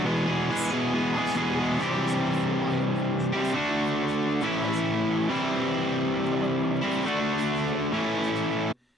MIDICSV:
0, 0, Header, 1, 2, 480
1, 0, Start_track
1, 0, Tempo, 436999
1, 63, Time_signature, 4, 2, 24, 8
1, 9589, End_track
2, 0, Start_track
2, 0, Title_t, "Overdriven electric guitar"
2, 0, Program_c, 0, 29
2, 47, Note_on_c, 0, 47, 99
2, 49, Note_on_c, 0, 40, 97
2, 62, Note_on_c, 0, 52, 106
2, 64, Note_on_c, 0, 56, 112
2, 73, Note_on_c, 0, 59, 98
2, 73, Note_on_c, 0, 68, 107
2, 270, Note_off_c, 0, 68, 0
2, 283, Note_on_c, 0, 68, 78
2, 284, Note_off_c, 0, 59, 0
2, 290, Note_off_c, 0, 56, 0
2, 297, Note_on_c, 0, 59, 77
2, 303, Note_on_c, 0, 56, 68
2, 307, Note_off_c, 0, 52, 0
2, 321, Note_on_c, 0, 52, 62
2, 525, Note_off_c, 0, 52, 0
2, 533, Note_off_c, 0, 47, 0
2, 534, Note_off_c, 0, 40, 0
2, 538, Note_on_c, 0, 52, 73
2, 541, Note_off_c, 0, 56, 0
2, 544, Note_off_c, 0, 59, 0
2, 554, Note_on_c, 0, 56, 75
2, 557, Note_on_c, 0, 59, 84
2, 560, Note_off_c, 0, 68, 0
2, 573, Note_on_c, 0, 68, 77
2, 753, Note_off_c, 0, 68, 0
2, 766, Note_on_c, 0, 68, 95
2, 771, Note_off_c, 0, 59, 0
2, 774, Note_off_c, 0, 56, 0
2, 776, Note_off_c, 0, 52, 0
2, 784, Note_on_c, 0, 59, 86
2, 787, Note_on_c, 0, 56, 81
2, 789, Note_on_c, 0, 52, 84
2, 800, Note_on_c, 0, 40, 77
2, 800, Note_on_c, 0, 47, 82
2, 998, Note_off_c, 0, 52, 0
2, 1011, Note_off_c, 0, 56, 0
2, 1011, Note_on_c, 0, 52, 69
2, 1023, Note_off_c, 0, 59, 0
2, 1024, Note_on_c, 0, 56, 69
2, 1034, Note_off_c, 0, 68, 0
2, 1036, Note_on_c, 0, 59, 82
2, 1047, Note_on_c, 0, 68, 76
2, 1239, Note_off_c, 0, 68, 0
2, 1252, Note_on_c, 0, 68, 70
2, 1255, Note_off_c, 0, 59, 0
2, 1262, Note_off_c, 0, 56, 0
2, 1268, Note_off_c, 0, 47, 0
2, 1269, Note_off_c, 0, 40, 0
2, 1269, Note_on_c, 0, 59, 67
2, 1273, Note_off_c, 0, 52, 0
2, 1275, Note_on_c, 0, 56, 66
2, 1286, Note_on_c, 0, 52, 55
2, 1488, Note_on_c, 0, 40, 90
2, 1492, Note_off_c, 0, 52, 0
2, 1493, Note_on_c, 0, 47, 95
2, 1494, Note_off_c, 0, 56, 0
2, 1499, Note_off_c, 0, 59, 0
2, 1501, Note_off_c, 0, 68, 0
2, 1505, Note_on_c, 0, 52, 89
2, 1507, Note_on_c, 0, 56, 103
2, 1512, Note_on_c, 0, 59, 99
2, 1514, Note_on_c, 0, 68, 97
2, 1737, Note_off_c, 0, 68, 0
2, 1739, Note_off_c, 0, 59, 0
2, 1751, Note_on_c, 0, 68, 69
2, 1752, Note_on_c, 0, 59, 79
2, 1754, Note_off_c, 0, 56, 0
2, 1767, Note_off_c, 0, 52, 0
2, 1767, Note_on_c, 0, 56, 67
2, 1780, Note_on_c, 0, 52, 62
2, 1958, Note_off_c, 0, 40, 0
2, 1960, Note_off_c, 0, 47, 0
2, 1966, Note_off_c, 0, 52, 0
2, 1969, Note_off_c, 0, 68, 0
2, 1970, Note_off_c, 0, 59, 0
2, 1973, Note_on_c, 0, 48, 83
2, 1977, Note_off_c, 0, 56, 0
2, 1979, Note_on_c, 0, 52, 89
2, 1987, Note_on_c, 0, 55, 84
2, 2004, Note_on_c, 0, 60, 87
2, 2007, Note_on_c, 0, 67, 84
2, 3638, Note_off_c, 0, 60, 0
2, 3638, Note_off_c, 0, 67, 0
2, 3641, Note_off_c, 0, 48, 0
2, 3644, Note_off_c, 0, 52, 0
2, 3648, Note_off_c, 0, 55, 0
2, 3651, Note_on_c, 0, 60, 75
2, 3651, Note_on_c, 0, 67, 76
2, 3660, Note_on_c, 0, 55, 72
2, 3672, Note_on_c, 0, 52, 72
2, 3676, Note_on_c, 0, 48, 67
2, 3869, Note_off_c, 0, 52, 0
2, 3873, Note_on_c, 0, 50, 85
2, 3880, Note_off_c, 0, 60, 0
2, 3880, Note_off_c, 0, 67, 0
2, 3882, Note_off_c, 0, 55, 0
2, 3887, Note_on_c, 0, 57, 84
2, 3893, Note_off_c, 0, 48, 0
2, 3897, Note_on_c, 0, 62, 94
2, 3910, Note_on_c, 0, 66, 94
2, 4833, Note_off_c, 0, 50, 0
2, 4839, Note_off_c, 0, 57, 0
2, 4845, Note_off_c, 0, 62, 0
2, 4849, Note_on_c, 0, 45, 83
2, 4851, Note_off_c, 0, 66, 0
2, 4863, Note_on_c, 0, 52, 87
2, 4869, Note_on_c, 0, 57, 83
2, 4871, Note_on_c, 0, 61, 83
2, 4892, Note_on_c, 0, 64, 92
2, 5799, Note_off_c, 0, 52, 0
2, 5801, Note_off_c, 0, 45, 0
2, 5807, Note_on_c, 0, 48, 88
2, 5811, Note_off_c, 0, 57, 0
2, 5812, Note_off_c, 0, 61, 0
2, 5812, Note_on_c, 0, 52, 84
2, 5819, Note_on_c, 0, 55, 91
2, 5823, Note_off_c, 0, 64, 0
2, 5824, Note_on_c, 0, 60, 92
2, 5834, Note_on_c, 0, 64, 91
2, 7470, Note_off_c, 0, 64, 0
2, 7481, Note_off_c, 0, 48, 0
2, 7483, Note_off_c, 0, 52, 0
2, 7483, Note_on_c, 0, 64, 83
2, 7487, Note_off_c, 0, 55, 0
2, 7489, Note_off_c, 0, 60, 0
2, 7505, Note_on_c, 0, 55, 67
2, 7507, Note_on_c, 0, 60, 78
2, 7520, Note_on_c, 0, 52, 69
2, 7524, Note_on_c, 0, 48, 64
2, 7718, Note_off_c, 0, 64, 0
2, 7729, Note_off_c, 0, 55, 0
2, 7730, Note_off_c, 0, 60, 0
2, 7731, Note_off_c, 0, 52, 0
2, 7735, Note_on_c, 0, 50, 87
2, 7738, Note_off_c, 0, 48, 0
2, 7751, Note_on_c, 0, 57, 97
2, 7765, Note_on_c, 0, 62, 99
2, 7773, Note_on_c, 0, 66, 95
2, 8684, Note_off_c, 0, 50, 0
2, 8692, Note_off_c, 0, 57, 0
2, 8698, Note_on_c, 0, 45, 84
2, 8699, Note_off_c, 0, 62, 0
2, 8703, Note_off_c, 0, 66, 0
2, 8713, Note_on_c, 0, 52, 81
2, 8721, Note_on_c, 0, 57, 87
2, 8723, Note_on_c, 0, 61, 86
2, 8733, Note_on_c, 0, 64, 90
2, 9589, Note_off_c, 0, 45, 0
2, 9589, Note_off_c, 0, 52, 0
2, 9589, Note_off_c, 0, 57, 0
2, 9589, Note_off_c, 0, 61, 0
2, 9589, Note_off_c, 0, 64, 0
2, 9589, End_track
0, 0, End_of_file